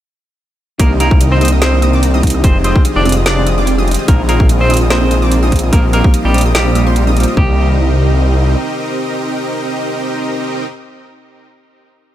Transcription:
0.78 C2 D#3 G3 A#3 C4 D4 D#4 G4 A#4 D#5 D#6, kick, closed hi-hat
0.91 C4
1.00 A#3 C4 D#4 G4 A#4 D#5 D#6, closed hi-hat
1.10 D#3 G3 A#3 D#4 G4 F6, kick
1.21 A#3 C4 D#4 G4 A#4 D#5 D#6, closed hi-hat
1.32 C4 C5
1.40 D#3 G3 A#3 C4 D4 D#4 G4 A#4 D#5 D#6, closed hi-hat
1.45 closed hi-hat
1.48 closed hi-hat
1.52 C4 D#4 G4 A#4 D#5 D#6
1.62 C4 D#4 G4 A#4 C5 D#5 D#6, snare, closed hi-hat
1.72 D#3 G3 A#3 D4 G4
1.82 A#3 C4 D#4 G4 A#4 D#5 D#6, closed hi-hat
1.93 C4 D#4 G4 A#4 D5 D6
2.03 A#3, closed hi-hat
2.13 D#3 G3 A#3 C4 D4 D#4 G4 A#4 D#5 D#6
2.23 D#4, kick, closed hi-hat
2.27 closed hi-hat
2.30 closed hi-hat
2.34 C4 D#4 G4 A#4 D#5 D#6
2.43 F1 D#3 G3 G#3 C4 F4 G4 G#4 C5 D#5 D#6, kick, closed hi-hat
2.55 D#4
2.64 C4 F4 G4 G#4 C5 D#5 D#6, closed hi-hat
2.75 D#3 G3 G#3 C4 D4 F4 G#4 F5 F6, kick
2.85 C4 F4 G4 G#4 D#5 D#6, closed hi-hat
2.96 F1 D4 G4 D5
3.05 D#3 G3 G#3 C4 F4 G4 G#4 D#5 D#6, closed hi-hat
3.09 closed hi-hat
3.12 closed hi-hat
3.16 C4 D#4 F4 G4 G#4 D#5 D#6
3.26 C4 D4 F4 G4 G#4 D5 D#5 D#6, snare, closed hi-hat
3.36 D#3 G3 G#3 C4 D#4
3.46 C4 F4 G4 G#4 D#5 D#6, closed hi-hat
3.58 C4 F4 G4 G#4 D5 D6
3.67 C4, closed hi-hat
3.77 D#3 G3 G#3 C4 D#4 F4 G4 G#4 D#5 D#6
3.88 C4, closed hi-hat
3.91 closed hi-hat
3.94 closed hi-hat
3.99 C4 D#4 F4 G4 G#4 D#5 D#6
4.07 A#1 D#3 F3 G#3 A#3 C4 F4 A#4 D#6, kick, closed hi-hat
4.19 F4
4.29 A#3 C4 F4 G#4 A#4 D#5 D#6, closed hi-hat
4.39 D#3 F3 G#3 D4 F4 F6, kick
4.49 A#3 C4 F4 G#4 A#4 D#5 D#6, closed hi-hat
4.60 C4 C5
4.69 D#3 F3 G#3 C4 D#4 F4 G#4 A#4 D#5 D#6, closed hi-hat
4.74 closed hi-hat
4.77 closed hi-hat
4.81 C4 F4 G#4 A#4 D#5 D#6
4.90 A#3 C4 F4 G#4 A#4 C5 D#5 D#6, snare, closed hi-hat
5.01 D#3 F3 G#3 C4
5.11 A#3 C4 F4 G#4 A#4 D#5 D#6, closed hi-hat
5.22 C4 F4 G#4 A#4 D5 D6
5.31 D#4, closed hi-hat
5.42 D#3 F3 G#3 C4 F4 G#4 A#4 D#5 D#6
5.52 A#3, kick, closed hi-hat
5.56 closed hi-hat
5.59 closed hi-hat
5.63 C4 F4 G#4 A#4 D#5 D#6
5.72 A#1 F3 G3 A#3 C4 F4 G4 A#4 D#5 D#6, kick, closed hi-hat
5.84 C4
5.93 A#3 C4 D#4 F4 G4 A#4 D#5 D#6, closed hi-hat
6.03 F3 G3 A#3 C4 D#4 F4 G4 A#4 F5 F6, kick
6.14 A#3 C4 F4 G4 A#4 D#5 D#6, closed hi-hat
6.25 A#1 G3 C4 G4
6.33 F3 G3 A#3 C4 F4 G4 A#4 D#5 D#6, closed hi-hat
6.38 closed hi-hat
6.41 closed hi-hat
6.45 C4 F4 G4 A#4 D#5 D#6
6.55 G3 C4 F4 G4 A#4 D#5 D#6, snare, closed hi-hat
6.65 F3 G3 A#3 C4 F4
6.74 A#1 F3 G3 A#3 C4 F4 G4 A#4 D#5 D#6, closed hi-hat
6.86 C4 F4 G4 A#4 C5 C6
6.96 A#3, closed hi-hat
7.06 F3 G3 A#3 C4 D#4 F4 G4 A#4 D#5 D#6
7.15 F3 G3 A#3 C4 D#4, closed hi-hat
7.20 closed hi-hat
7.23 closed hi-hat
7.27 C4 F4 G4 A#4 D#5 D#6
7.34 C2 D#3 G3 A#3 C4 D#4 G4 A#4 D#5 D#6, kick

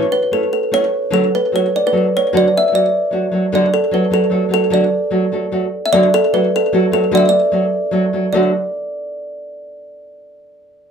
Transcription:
Already playing: C#5
0.12 B4
0.31 A3 C#4 E4 A4
0.53 A4
0.72 A3 C#4 E4 A4 C#5
1.10 D3 F#3 A3 F#4 A4
1.35 B4
1.52 F#3 A3 F#4 A4 C#5
1.76 D5
1.87 B4
1.92 F#3 A3 F#4 A4
2.17 C#5
2.33 D3 F#3 A3 F#4 A4
2.37 D5
2.57 E5
2.72 F#3 A3 F#4 A4 D5
3.11 F#3 A3 F#4 A4
3.31 F#3 A3 F#4 A4
3.52 D3 F#3 A3 F#4 A4 D5
3.74 A4
3.91 F#3 A3 F#4 A4 B4
4.10 F#3 A3 F#4 A4
4.30 F#3 A3 F#4 A4
4.49 F#3 A3 F#4 A4
4.54 A4
4.70 D3 F#3 A3 F#4 A4 D5
5.11 F#3 A3 F#4 A4
5.32 F#3 A3 F#4 A4
5.52 F#3 A3 F#4 A4
5.86 E5
5.93 D3 F#3 A3 F#4 A4 D5
6.14 A4
6.33 F#3 A3 F#4 A4 B4
6.56 A4
6.73 F#3 A3 F#4 A4
6.92 F#3 A3 F#4 A4
7.11 D3 F#3 A3 F#4 A4 D5
7.17 E5
7.29 D5
7.52 F#3 A3 F#4 A4
7.91 F#3 A3 F#4 A4
8.13 F#3 A3 F#4 A4
8.33 D3 F#3 A3 F#4 A4 D5

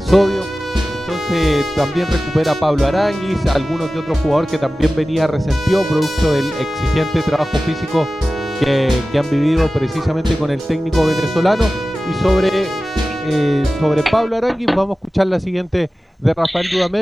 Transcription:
0.07 B1 F#2 D#4 F#4 B4, kick, closed hi-hat
0.41 D#4 F#4 B4, closed hi-hat
0.58 B4, closed hi-hat
0.75 D#4 F#4 B4, kick, snare, closed hi-hat
1.08 D#4 F#4 G#4 B4, closed hi-hat
1.42 D#4 F#4 B4, kick, closed hi-hat
1.77 D#4 F#4 A#4, closed hi-hat
1.93 F#4
2.10 D#4 F#4 A#4, kick, snare, closed hi-hat
2.43 D#4 F#4 A#4, closed hi-hat
2.78 C#2 G#2 D#4 E4 C#5, kick, closed hi-hat
3.12 D#4 E4 F#4, closed hi-hat
3.29 closed hi-hat
3.45 D#4 E4 C#5, kick, snare, closed hi-hat
3.80 D#4 E4 C#5, closed hi-hat
4.14 C#4 D#4 E4 C#5, kick, closed hi-hat
4.31 closed hi-hat
4.48 D#4 E4 A#4, closed hi-hat
4.82 D#4 E4 C#5, kick, snare, closed hi-hat
5.16 G#2 D#3 D#4 G#4 B4, closed hi-hat
5.50 B4, kick, closed hi-hat
5.84 D#4 G#4 C#5, closed hi-hat
6.02 B4
6.18 D#4 G#4 B4, kick, snare, closed hi-hat
6.52 D#4 G#4 B4, closed hi-hat
6.85 D#4 G#4 A#4, kick, closed hi-hat
7.20 D#4 G#4 B4, closed hi-hat
7.38 F#4
7.53 D#4 G#4 B4, kick, snare, closed hi-hat
7.87 D#4 G#4 B4, closed hi-hat
8.21 G#2 G#3 E4 F#4 G#4 B4, kick, closed hi-hat
8.55 E4 G#4 B4, closed hi-hat
8.73 closed hi-hat
8.88 E4 G#4 B4, kick, snare, closed hi-hat
9.23 E4 G#4 B4, closed hi-hat
9.55 E4 G#4 A#4, kick, closed hi-hat
9.90 E4 G#4 B4, closed hi-hat
10.24 E4 G#4 B4, kick, snare, closed hi-hat
10.59 E4 G#4 B4, closed hi-hat
10.92 B2 F#3 D#4 F#4 B4, kick, closed hi-hat
11.26 D#4 F#4 B4, closed hi-hat
11.46 B4
11.60 D#4 F#4 B4, kick, snare, closed hi-hat
11.93 D#4 F#4 G#4 B4, closed hi-hat
12.28 D#4 F#4 B4, kick, closed hi-hat
12.46 closed hi-hat
12.62 D#4 F#4 B4, closed hi-hat
12.82 F#4
12.95 D#4 F#4 B4, kick, snare, closed hi-hat
13.29 D#4 F#4 B4, closed hi-hat
13.64 C#3 G#3 D#4 E4 C#5, kick, closed hi-hat
13.98 D#4 E4 C#5, closed hi-hat

